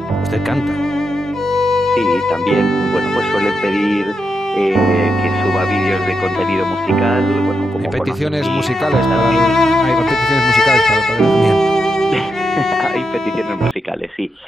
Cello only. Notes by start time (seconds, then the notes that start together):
0.08 D4
1.36 B4
2.48 A4
4.18 G4
4.73 F#4
6.35 E4
6.89 D4
8.41 E4
8.66 F#4
8.92 E4
10.08 A4
11.19 G4
12.33 F#4
12.95 E4
13.59 E4